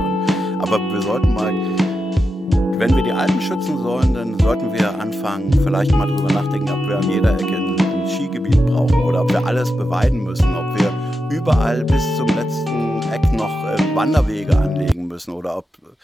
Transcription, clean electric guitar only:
Already playing: A4
0.67 F#4
1.42 F#4
1.80 E4
2.92 A4
4.42 E4
5.93 G#4
6.67 F#4
7.43 F#4
7.81 E4
8.93 B4
10.43 F#4
11.92 A4
12.66 G4
13.42 G4
13.79 D#4

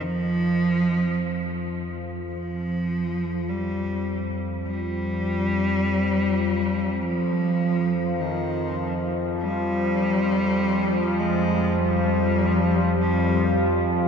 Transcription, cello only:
0.03 F3
2.33 F3
3.49 G3
4.66 G3
7.02 F3
8.21 D#3
9.40 G3
11.20 G#3
11.79 G3
12.99 G3

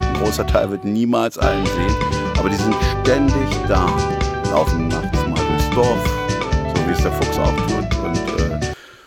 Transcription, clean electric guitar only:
0.02 D5
0.14 D6
0.25 D5
0.38 E5
1.42 B4
1.55 D5
1.65 B4
1.78 G5
1.88 B4
2.01 B5
2.12 B4
2.25 D5
2.48 G5
2.58 B4
2.71 B5
2.83 B4
2.95 D5
3.06 B4
3.18 G5
3.28 B4
3.41 D5
3.64 G5
3.74 B4
3.88 B5
3.98 B4
4.10 D5
4.34 G5
4.44 B4
4.56 B5
4.67 B4
4.79 D5
4.91 B4
5.03 G5
5.14 D5
5.26 E5
5.38 D5
5.49 F#5
5.60 D5
5.72 D6
5.82 D5
5.95 E5
6.18 F#5
6.28 D5
6.41 D6
6.52 D5
6.65 E5
6.76 D5
6.88 F#5
6.98 D5
7.12 E5
7.22 D5
7.36 F#5
7.46 D5
7.59 D6
7.70 D5
7.82 E5
8.05 F#5
8.16 D5
8.28 D6
8.38 D5
8.51 E5
8.62 D5

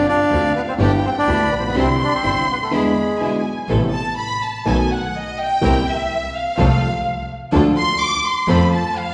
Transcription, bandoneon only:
0.09 D4 D5
0.56 B3 B4
0.68 C4 C5
0.82 D4 D5
1.05 C4 C5
1.18 D4 D5
1.52 B3 B4
1.59 C5
1.67 B3 B4
1.79 C4 C5
2.03 D4 D5
2.15 C4 C5
2.51 B3 B4
2.62 A3 A4
2.74 G#3 G#4

